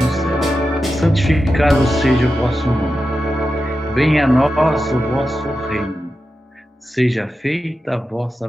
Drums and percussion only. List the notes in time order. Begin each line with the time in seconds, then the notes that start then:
0.01 closed hi-hat
0.41 snare
0.83 snare
1.03 mid tom
1.24 floor tom
1.47 floor tom
1.70 kick, crash